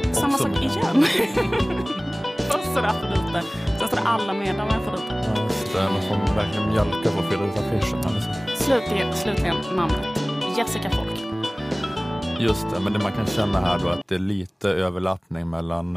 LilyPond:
<<
  \new Staff \with { instrumentName = "Clean electric guitar" } { \time 6/8 \key a \mixolydian \tempo 4. = 77 a'16 b'16 cis''8 b'16 b'8 d''16 b'16 a'16 g'8 | cis''8 d''16 fis''8 b'8 fis'8 b'16 d''16 a'16~ | a'16 b'16 cis''8 b'16 b'8 d''16 b'16 a'16 g'8 | cis''8 d''16 fis''8 b'8 fis'8 b'16 d''16 a'16~ |
a'16 b'16 cis''8 b'16 b'8 d''16 b'16 a'16 g'8 | cis''8 d''16 fis''8 b'8 fis'8 b'16 d''16 a'16~ | a'16 b'16 cis''8 b'16 b'8 d''16 b'16 a'16 fis'8 | b'8 d''8 b'16 d''16 b'16 e''16 a'8 cis''16 d''16 |
a'8 b'8 d''8 b'16 d''8 b'8 d''16 | }
  \new Staff \with { instrumentName = "Clean electric guitar" } { \clef bass \time 6/8 \key a \mixolydian << { r4 g2 | r4 g16 a16 d'8 fis'8 a8 | r4 g8 d'8 d'8 g8 | <d b d' fis'>4 b8 d'8 g'8 b8 |
<e g d' g'>4 g8 d'8 g'8 g8 | r4 a8 d'8 fis'8 g16 a16 | r4 g16 a16 cis'8 fis'8 a8 | r4 a16 b16 g8 d'4~ |
d'4 b2 | } \\ { <e, d>8 e4 fis,8 g,8 a,8 | b,8 d2~ d8 | a,8 d2~ d8 | d,8 d2~ d8 |
e,8 e2~ e8 | b,8 d2~ d8 | d,8 d2~ d8 | a,4 d4 e,4 |
a,4 d8 a,8 b,8 cis8 | } >> }
  \new Staff \with { instrumentName = "Fingered electric bass" } { \clef bass \time 6/8 \key a \mixolydian e,8 r16 e,8 r16 e8 r8 b,,8 | b,,8 r16 a,,8 r16 b,,16 r16 e,8. b,,16 | a,,8 r16 a,,8 r16 a,8 r8 cis,8 | d,8 r16 b,,8 r16 d,16 r16 fis,8. fis,16 |
e,8 r16 e,8 r16 e8 r8 cis,8 | b,,8 r16 a,,8 r16 b,,16 r16 e,8. d,16 | d,8 r16 d,8 r16 d8 r8 a,,8 | a,,8 r16 a,16 r16 d,8. a,,8 e,16 r16 |
a,,8 r16 a,16 r16 d,8. a,,8 cis,16 r16 | }
  \new DrumStaff \with { instrumentName = "Drums" } \drummode { \time 6/8 <hh bd>8 hh8 <hh bd>8 <hh sn>8 hh8 hh8 | <hh bd>8 hh8 hh8 <hh sn>8 hh8 hh8 | <hh bd>8 hh8 <hh bd>8 <hh sn>8 hh8 hh8 | <hh bd>8 hh8 hh8 <hh sn>8 hh8 hh8 |
<hh bd>8 hh8 <hh bd>8 <hh sn>8 hh8 hh8 | <hh bd>8 hh8 hh8 <hh sn>8 hh8 hh8 | <hh bd>8 hh8 <hh bd>8 <hh sn>8 hh8 hh8 | <hh bd>8 hh8 hh8 <hh sn>8 hh8 hh8 |
<hh bd>8 hh8 hh8 <hh sn>8 <hh bd>8 hh8 | }
>>